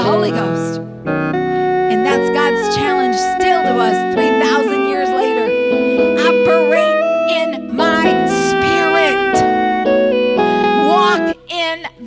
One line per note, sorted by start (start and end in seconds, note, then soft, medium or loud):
0.02 1.04 B2 medium
0.02 1.04 E3 medium
0.02 1.04 G#3 medium
0.02 0.31 G#3 medium
0.02 1.05 B3 medium
0.02 1.05 E4 medium
0.29 0.81 E3 medium
1.05 2.07 D#3 medium
1.05 1.30 D#3 medium
1.05 2.07 F#3 medium
1.05 2.08 B3 medium
1.05 2.08 C#4 medium
1.34 2.13 F#4 medium
2.09 2.73 F#3 medium
2.09 2.74 A#3 medium
2.09 2.74 C#4 medium
2.09 2.74 F#4 medium
2.09 2.64 A#4 medium
2.63 2.90 G#4 medium
2.88 3.39 F#4 medium
3.40 3.88 F#4 medium
3.64 3.96 F#3 medium
3.64 3.97 A#3 medium
3.64 3.97 C#4 medium
3.64 3.97 F#4 medium
3.91 4.15 F#4 medium
4.16 4.80 A3 medium
4.16 4.80 B3 medium
4.16 4.81 C4 medium
4.16 4.81 E4 medium
4.16 4.70 A4 loud
4.68 4.96 G4 medium
4.94 5.22 F#4 medium
5.21 5.48 A4 medium
5.47 5.98 B4 loud
5.71 5.97 A3 medium
5.71 5.96 B3 medium
5.71 5.98 C4 medium
5.71 5.97 E4 medium
5.97 6.80 G#3 medium
5.97 6.80 B3 medium
5.97 6.80 D#4 medium
5.97 6.81 E4 medium
5.97 6.22 B4 loud
6.24 6.77 B4 loud
6.75 7.03 D#5 loud
7.01 7.53 E5 loud
7.78 8.04 G#3 medium
7.78 8.03 B3 medium
7.78 8.04 D#4 medium
7.78 8.04 E4 loud
8.04 8.87 E3 medium
8.04 8.87 A3 medium
8.04 8.87 B3 medium
8.04 8.87 C4 medium
8.04 8.87 E4 medium
8.04 8.32 F#4 loud
8.30 9.35 G4 loud
9.33 9.75 A3 medium
9.33 9.75 B3 medium
9.33 9.75 D#4 medium
9.33 9.86 F#4 loud
9.33 9.75 F#4 loud
9.85 10.17 A3 medium
9.85 10.17 B3 medium
9.85 10.17 D#4 medium
9.85 10.18 F#4 medium
9.85 10.14 C#5 loud
10.12 10.38 B4 medium
10.36 11.01 F#3 medium
10.36 11.01 G#3 medium
10.36 11.01 B3 medium
10.36 11.01 E4 medium
10.36 11.01 F#4 medium
10.36 10.62 G#4 medium
10.64 11.17 G#4 loud
11.16 11.34 E4 loud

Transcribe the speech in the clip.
Holy Ghost. And that's God's challenge still to us 3,000 years later. Operate in my spirit. Walk in